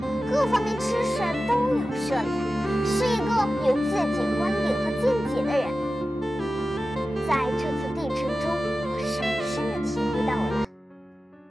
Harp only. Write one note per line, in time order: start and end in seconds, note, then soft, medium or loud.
0.00 1.51 C4 medium
0.00 1.32 D4 medium
0.00 0.39 F4 medium
0.00 0.77 G4 medium
0.00 0.58 A4 medium
0.40 0.95 F4 medium
0.58 2.44 A4 medium
0.77 2.63 G4 medium
0.95 2.26 F4 medium
1.33 1.70 D4 medium
1.51 1.88 C4 medium
1.71 3.19 D4 medium
1.89 3.38 C4 medium
2.26 2.82 F4 medium
2.45 4.30 A4 medium
2.64 4.49 G4 medium
2.83 4.12 F4 medium
3.20 3.56 D4 medium
3.38 5.24 C4 medium
3.57 3.75 D4 medium
3.75 5.06 D4 medium
4.13 4.68 F4 medium
4.31 6.50 A4 medium
4.50 6.85 G4 medium
4.68 5.63 F4 medium
5.06 5.44 D4 medium
5.25 7.33 C4 medium
5.45 5.81 D4 medium
5.63 6.00 F4 medium
5.82 7.70 D4 medium
6.01 6.45 F4 medium
6.39 6.64 E4 medium
6.58 6.95 F4 medium
6.77 8.64 A4 medium
6.95 7.51 F4 medium
7.33 9.19 C4 medium
7.52 7.89 F4 medium
7.71 9.56 D4 medium
7.89 8.33 F4 medium
8.27 8.51 E4 medium
8.45 8.82 F4 medium
8.64 10.65 A4 medium
8.83 9.37 F4 medium
9.20 10.65 C4 medium
9.38 9.75 F4 medium
9.56 10.65 D4 medium
9.75 10.19 F4 medium
10.13 10.38 E4 medium
10.32 10.65 F4 medium
10.50 10.65 G4 medium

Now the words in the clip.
各方面知识都有涉猎，是一个有自己观点和见解的人。在这次地震中。我深深的体会到了，